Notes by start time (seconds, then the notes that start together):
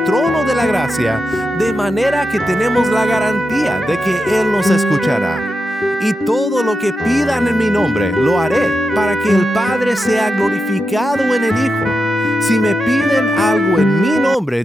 Already playing: E3 B3 E4 F#4 B4
0.23 D2 C#5
0.60 B3 B4
0.89 G4
0.94 F#4
0.99 C#4
1.33 F#4
1.67 C#4
2.02 G4
2.38 D2 A4
2.75 B3 B4
3.14 A3
3.49 F#4 B4
3.82 D5
3.86 A3 C#5
4.25 F#4 B4
4.61 G3 C#5
4.99 B3 B4
5.38 G4
5.42 D4
5.48 F#4
5.53 G4
5.82 G4
6.20 D4
6.56 F#4
6.96 E2 G4
7.37 B3 B4
7.78 D4
8.12 G4 B4
8.51 C#5
8.55 D4
8.89 G4 B4
9.27 G3 C#5
9.65 A3 B4
9.98 G4 A4
10.05 B3
10.42 D4
10.79 B3
11.13 D4 G4
11.49 A2 A4
11.85 A3 B4
12.25 D4
12.61 E4 B4
12.80 C#5
13.01 D4 D5
13.17 D5 E5
13.36 E4 C#5 D5
13.57 A4
13.77 G3 B4
14.15 B3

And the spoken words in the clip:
trono de la gracia, de manera que tenemos la garantía de que Él nos escuchará. Y todo lo que pidan en mi nombre lo haré, para que el Padre sea glorificado en el Hijo. Si me piden algo en mi nombre,